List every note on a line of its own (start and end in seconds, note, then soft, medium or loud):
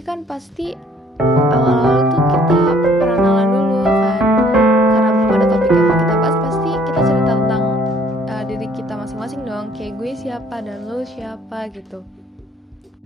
1.20 1.35 C3 medium
1.20 1.82 A4 medium
1.36 1.52 D3 medium
1.52 1.68 C3 medium
1.67 1.83 B2 medium
1.84 2.04 C3 medium
1.84 2.48 G4 medium
2.17 2.33 D3 medium
2.34 2.49 E3 medium
2.50 3.14 F3 medium
2.50 2.66 A4 medium
2.67 2.83 B4 medium
2.84 3.00 C5 medium
3.01 3.82 D5 medium
3.18 3.83 G3 medium
3.85 4.07 G3 medium
3.85 4.54 E5 medium
4.21 4.37 A3 medium
4.37 4.55 B3 medium
4.54 5.27 A3 medium
4.54 5.27 C5 medium
5.29 5.54 G3 medium
5.29 5.40 B4 medium
5.41 5.50 C5 medium
5.52 5.61 B4 medium
5.61 5.71 C5 medium
5.69 5.89 F3 medium
5.69 6.08 B4 medium
5.89 6.93 E3 medium
6.09 6.35 A4 medium
6.52 6.73 G4 soft
6.73 6.95 B4 medium
6.96 11.18 C3 medium
6.96 11.20 G3 soft
6.96 11.20 C4 soft
6.96 11.17 E5 medium